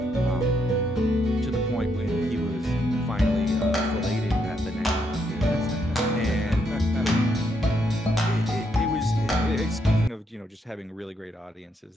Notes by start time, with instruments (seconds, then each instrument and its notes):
Already playing: kalimba D5
0.00 steel-string acoustic guitar B3 D4 F#4
0.13 upright bass B1, steel-string acoustic guitar F#3 B3 D4 F#4, kalimba C#5
0.28 steel-string acoustic guitar B3 D4 F#4
0.41 upright bass B1, steel-string acoustic guitar B2 F#3 B3 D4 F#4, kalimba B4
0.68 upright bass F#1, steel-string acoustic guitar F#3 B3 D4 F#4, kalimba B4
0.95 upright bass D2, steel-string acoustic guitar D3 A3 B3 F#4, kalimba A4
1.23 steel-string acoustic guitar D3 A3 B3 F#4
1.37 steel-string acoustic guitar A3 B3 F#4
1.52 upright bass A1, steel-string acoustic guitar D3 A3 B3 F#4, kalimba B4
1.66 steel-string acoustic guitar A3 B3 F#4
1.80 upright bass F#1, kalimba A4
1.94 steel-string acoustic guitar A3 B3 F#4
2.07 steel-string acoustic guitar E2 B2 E3 G#3 B3 E4, upright bass E2, kalimba G#4
2.21 steel-string acoustic guitar E3 G#3 B3 E4
2.35 upright bass E2, steel-string acoustic guitar E3 G#3 B3 E4
2.49 steel-string acoustic guitar E3 G#3 B3 E4
2.63 upright bass B1, steel-string acoustic guitar E2 B2 E3 G#3 B3 E4
2.77 steel-string acoustic guitar E3 G#3 B3 E4
2.91 upright bass C#2, steel-string acoustic guitar E3 G#3 B3 E4
3.19 upright bass D2, steel-string acoustic guitar D3 A3 C#4 F#4, kalimba D5, kick
3.46 steel-string acoustic guitar D3 A3 C#4 F#4, tambourine
3.61 upright bass C#2, kalimba D5
3.74 steel-string acoustic guitar D3 A3 C#4 F#4, clap
4.02 upright bass A1, steel-string acoustic guitar D3 A3 C#4 F#4, kalimba E5, tambourine
4.16 steel-string acoustic guitar A3 C#4 F#4
4.31 kalimba F#5, kick
4.44 steel-string acoustic guitar A3 C#4 F#4
4.58 upright bass D2, tambourine
4.71 steel-string acoustic guitar A3 C#4 F#4
4.86 upright bass D2, steel-string acoustic guitar D3 A3 C#4 F#4, kalimba E5, clap
5.13 upright bass E2, steel-string acoustic guitar E3 A3 D4 E4, tambourine
5.28 steel-string acoustic guitar E3 A3 D4 E4
5.41 steel-string acoustic guitar E2 B2 E3 A3 D4 E4, kalimba D5, kick
5.69 steel-string acoustic guitar E3 A3 D4 E4, tambourine
5.82 upright bass E2
5.97 steel-string acoustic guitar E2 B2 E3 A3 D4 E4, kalimba B4, clap
6.24 upright bass D2, steel-string acoustic guitar E3 A3 D4 E4, tambourine
6.38 steel-string acoustic guitar E3 A3 D4 E4
6.52 kick
6.65 steel-string acoustic guitar E3 A3 D4 E4
6.80 upright bass E2, tambourine
6.93 steel-string acoustic guitar E3 A3 D4 E4
7.07 steel-string acoustic guitar E2 B2 E3 A3 D4 E4, upright bass A2, clap
7.35 upright bass A1, steel-string acoustic guitar E3 A3 C#4 E4, tambourine
7.49 steel-string acoustic guitar A3 C#4 E4
7.63 steel-string acoustic guitar A2 E3 A3 C#4 E4, kalimba E5, kick
7.90 steel-string acoustic guitar E3 A3 C#4 E4, tambourine
8.04 upright bass A1, kalimba E5
8.18 steel-string acoustic guitar A2 E3 A3 C#4 E4, clap
8.46 upright bass G#1, steel-string acoustic guitar E3 A3 C#4 E4, kalimba F#5, tambourine
8.61 steel-string acoustic guitar A3 C#4 E4
8.74 kalimba G#5, kick
8.88 steel-string acoustic guitar A3 C#4 E4
9.02 upright bass A1, tambourine
9.15 steel-string acoustic guitar A3 C#4 E4
9.29 upright bass C#2, steel-string acoustic guitar A2 E3 A3 C#4 E4, kalimba F#5, clap
9.57 upright bass C#2, steel-string acoustic guitar E3 A3 C#4 E4, tambourine
9.71 steel-string acoustic guitar A3 C#4 E4
9.84 upright bass A1, steel-string acoustic guitar A2 E3 A3 C#4 E4, kalimba E5, kick